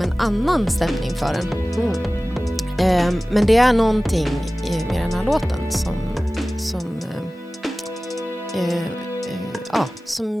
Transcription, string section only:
\new Staff \with { instrumentName = "String section" } { \time 4/4 \key e \minor \tempo 4 = 142 <g b e' b'>1~ | <g b e' b'>1 | <fis a d' a'>1~ | <fis a d' a'>1 |
<g b e' b'>1~ | <g b e' b'>1 | }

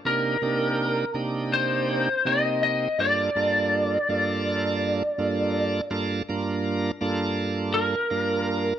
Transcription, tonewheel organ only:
\new Staff \with { instrumentName = "Tonewheel organ" } { \time 4/4 \key g \minor \tempo 4 = 82 <c bes d' ees' g'>8 <c bes d' ees' g'>4 <c bes d' ees' g'>4. <c bes c' ees' g'>4 | <g, bes d' f' a'>8 <g, bes d' f' a'>4 <g, bes d' f' a'>4. <g, bes d' f' a'>4 | <g, bes d' f' a'>8 <g, bes d' f' bes'>4 <g, bes d' f' a'>4. <g, bes d' f' bes'>4 | }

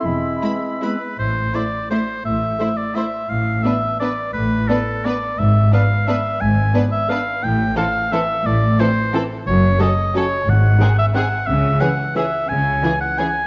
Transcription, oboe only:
\new Staff \with { instrumentName = "Oboe" } { \time 3/4 \key a \minor \tempo 4 = 174 b''2 b'4 | c''4 d''4 c''4 | e''4. d''8 e''4 | f''4 e''4 d''4 |
b'4 a'4 d''4 | e''4 f''4 e''4 | gis''4. e''8 f''4 | g''4 f''4 e''4 |
d''4 c''4 r4 | \key cis \minor cis''4 dis''4 cis''4 | fis''4. e''8 fis''4 | e''4 fis''4 e''4 |
gis''4. fis''8 gis''4 | }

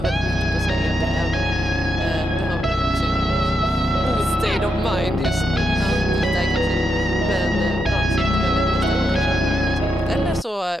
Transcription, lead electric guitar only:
\new Staff \with { instrumentName = "Lead electric guitar" } { \time 4/4 \key e \lydian \tempo 4 = 92 gis''4 ais''4 gis''2 | e''2. r4 | fis''8 gis''4 b''8 ais''2 | gis''8 e''4 fis''8 gis''4 r4 | }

